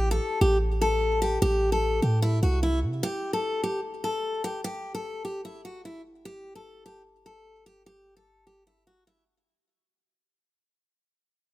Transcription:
Already playing: A1
0.11 A4
0.41 A1 G4
0.81 A4
1.22 G4
1.42 A1 G4
1.72 A4
2.02 A2 G4
2.22 E4
2.43 C2 F#4
2.63 E4
2.83 C3
3.03 G4
3.33 A4
3.64 G4
4.04 A4
4.44 G4
4.64 G4
4.95 A4
5.25 G4
5.45 E4
5.65 F#4
5.85 E4
6.25 G4
6.55 A4
6.86 G4
7.26 A4
7.66 G4
7.86 G4
8.17 A4
8.47 G4
8.67 E4
8.87 F#4
9.07 E4

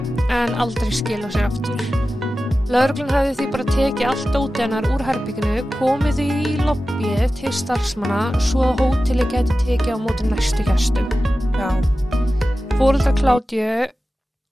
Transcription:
Already playing: B2 D#3 A#3 C#4 D#4 F#4, impact
0.04 shaker
0.18 B4, kick, shaker
0.33 shaker
0.47 B2 A#3 C#4 D#4 F#4 D#5, finger snap, cross-stick, shaker
0.62 shaker
0.76 B4, finger snap, kick, cross-stick, shaker
0.91 B2 A#3 C#4 D#4 F#4, shaker
1.06 A#4, finger snap, cross-stick
1.21 G#4, shaker
1.34 G#2 G#3 A#3 B3 D#4 F#4 D#5, kick, shaker
1.50 shaker
1.64 B4
1.79 finger snap, cross-stick, shaker
1.93 C#5, kick, shaker
2.08 shaker
2.22 G#2 A#3 B3 D#4 F#4 B4
2.37 C#5, shaker
2.51 kick, shaker
2.66 shaker
2.80 G#2 A#3 B3 D#4 F#4 D#5, shaker
2.95 shaker
3.09 B4, finger snap, kick, cross-stick, shaker
3.25 shaker
3.38 G#2 C#3 E3 G#3 C#4 E4 G#4, finger snap, cross-stick
3.54 shaker
3.68 G#3 C#4 E4 G#4 C#5, kick, shaker
3.83 shaker
3.97 B4
4.12 C#5, finger snap, cross-stick, shaker
4.26 D#5, kick, shaker
4.41 shaker
4.55 G#3 C#4 E4 G#4 C#5, finger snap, cross-stick
4.71 shaker
4.84 B4, kick, shaker
4.99 shaker
5.13 G#3 C#4 E4 G#4 D#5, finger snap, cross-stick, shaker
5.28 shaker
5.42 C#5, finger snap, kick, cross-stick, shaker
5.58 G#3 C#4 E4 G#4, shaker
5.72 B4, finger snap, cross-stick
5.87 G#4, shaker
6.01 F#2 F#3 A#3 C#4 E4 G#4 A#4, kick, shaker
6.16 shaker
6.30 G#4, shaker
6.45 finger snap, cross-stick, shaker
6.59 F#4, kick, shaker
6.74 shaker
6.88 F#2 A#3 C#4 E4 G#4 A#4, shaker
7.03 G#4, shaker
7.17 kick, shaker
7.32 shaker
7.46 F#2 A#3 C#4 E4 G#4 A#4, finger snap, cross-stick, shaker
7.61 shaker
7.75 G#4, finger snap, kick, cross-stick, shaker
7.91 shaker
8.04 F#2 A#3 C#4 E4 F#4 G#4, finger snap, cross-stick, shaker
8.20 shaker
8.34 B1 D#3 A#3 C#4 D#4 F#4 D#5, kick, shaker
8.49 shaker
8.63 B4
8.78 A#1 C#5, finger snap, cross-stick, shaker
8.92 D#5, kick, shaker
9.07 shaker
9.21 A#3 C#4 D#4 F#4 C#5, finger snap, cross-stick
9.36 B1, shaker
9.50 B1 B4, kick, shaker
9.65 shaker
9.79 A#3 C#4 D#4 F#4 D#5, finger snap, cross-stick, shaker
9.94 shaker
10.08 A#1 B4, finger snap, kick, cross-stick, shaker
10.23 A#3 C#4 D#4 F#4, shaker
10.38 F#1 A#4, finger snap, cross-stick
10.53 G#4, shaker
10.67 G#1 G#3 A#3 B3 D#4 F#4 D#5, kick, shaker
10.82 shaker
10.96 B4
11.11 F#1, finger snap, cross-stick, shaker
11.25 C#5, kick, shaker
11.40 shaker
11.54 A#3 B3 D#4 F#4 B4
11.69 F#1 C#5, shaker
11.83 kick, shaker
11.98 shaker
12.12 G#1 A#3 B3 D#4 F#4 D#5, shaker
12.27 shaker
12.41 B4, finger snap, kick, cross-stick, shaker
12.57 shaker
12.71 G#1 C#3 E3 G#3 C#4 E4 G#4, finger snap, cross-stick
12.86 shaker
13.00 G#3 C#4 E4 G#4 E5, kick, shaker
13.15 shaker
13.29 C#5

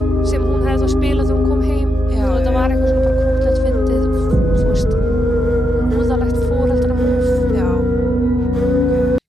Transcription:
Already playing: G#1 D#2 C4 D#4 G#4 C5 D#5
0.11 G4
1.16 G#4
2.21 C5
3.80 G#4
4.31 B3 B4, impact
4.86 A4
4.99 A#4
5.38 C#4
5.90 A#4
6.05 F#3
6.44 B4
6.96 B4
7.13 C#5
7.50 A4
7.62 A#4
8.55 B4

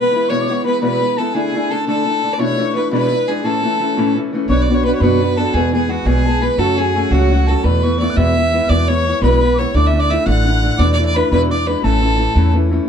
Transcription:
Already playing: E3 G#3 B3 B4 B5
0.00 E4
0.12 E3 G#3 B3 E4
0.28 E2 B2 E3 G#3 B3 E4 C#5 C#6
0.41 D6
0.48 E3 G#3 B3 E4
0.52 C#6
0.64 E3 G#3 B3 E4 B4 B5
0.80 E2 B2 E3 G#3 B3 E4 B4 B5
1.01 E3 G#3 B3 E4
1.17 E3 G#3 B3 E4 A4 A5
1.33 D3 A3 D4 E4 G#4 G#5
1.53 D3 A3 D4 E4 G#5
1.70 D3 A3 D4 E4 A4 A5
1.87 D3 A3 D4 E4 A4 A5
2.06 D3 A3 D4 E4
2.23 D3 A3 D4 E4
2.33 D5
2.38 E2 B2 E3 A3 D4 E4 C#5 C#6
2.58 E3 A3 D4 E4
2.74 E3 A3 D4 E4 B4
2.91 E2 B2 E3 G#3 D4 E4 B4 B5
3.11 E3 G#3 D4 E4
3.27 E3 G#3 D4 E4 G#4
3.44 A2 E3 A3 C#4 E4 A4 A5
3.63 E3 A3 C#4 E4
3.79 E3 A3 C#4 E4
3.97 A2 E3 A3 C#4 E4
4.15 E3 A3 C#4 E4
4.33 E3 A3 C#4 E4
4.49 B1 B2 F#3 B3 D4 F#4 C#5 C#6
4.62 D5
4.69 B3 D4 F#4 C#5
4.74 C#5 C#6
4.84 B3 D4 F#4 B4 C#5 B5
4.95 C#5 C#6
5.00 F#2 B2 F#3 B3 D4 F#4 B4 C#5 B5
5.21 B3 D4 F#4 C#5
5.36 B3 D4 F#4 A4 C#5 A5
5.54 E2 B2 E3 G#3 B3 G#4 G#5
5.73 E3 G#3 B3 G#4 G#5
5.88 E3 G#3 B3 F#4 G#4 F#5
6.05 B1 E2 B2 E3 G#3 B3 G#4 G#5
6.25 E3 G#3 B3 G#4 A5
6.40 E3 G#3 B3 G#4 B4 B5
6.57 F#2 C#3 F#3 A3 C#4 F#4 A4 A5
6.69 A5
6.76 F#3 A3 C#4 F#4 G#4 G#5
6.95 F#3 A3 C#4 F#4
7.04 G#5
7.11 C#2 F#2 C#3 F#3 A3 C#4 F#4 F#5
7.31 F#3 A3 C#4 F#4
7.47 F#3 A3 C#4 F#4 A4 A5
7.63 E2 B2 E3 A3 B3 E4 B4 B5
7.83 E3 A3 B3 E4 C#6
7.99 E3 A3 B3 E4 D5
8.10 F#6
8.16 E2 B2 E3 G#3 B3 E4 E5 E6
8.36 E3 B3 E4
8.52 E3 G#3 B3 E4
8.64 E6
8.69 E2 B2 E3 G#3 B3 E4 D5 D6
8.88 E3 G#3 B3 E4 C#5 C#6
9.05 E3 G#3 B3 E4
9.22 B1 E2 B2 E3 G#3 B3 E4 B4 B5
9.42 E3 G#3 B3 E4
9.54 E3 C#6 D6
9.59 G#3 B3 E4 C#5
9.74 D2 D3 A3 D4 E4 D5 D6
9.87 E5
9.93 D3 A3 D4 E4
9.99 D5 D6
10.09 D3 A3 D4 E4 E5 E6
10.26 A1 D3 A3 D4 E4 F#5 F#6
10.45 D3 A3 D4 E4
10.62 D3 A3 D4 E4
10.78 E2 B2 E3 A3 D4 E4 D5 D6
10.92 D5
10.98 E3 A3 D4 E4
11.05 D5
11.14 E3 A3 D4 E4 B4 B5
11.30 E2 B2 E3 G#3 D4 E4 B4 B5
11.49 E3 G#3 D4 E4 D5 D6
11.66 E3 G#3 D4 E4 B4 B5
11.82 A1 A2 E3 A3 C#4 E4 A4 A5
12.01 E3 A3 C#4 E4
12.16 E3 A3 C#4 E4
12.35 E2 A2 E3 A3 C#4 E4
12.54 E3 A3 C#4 E4
12.70 E3 A3 C#4 E4

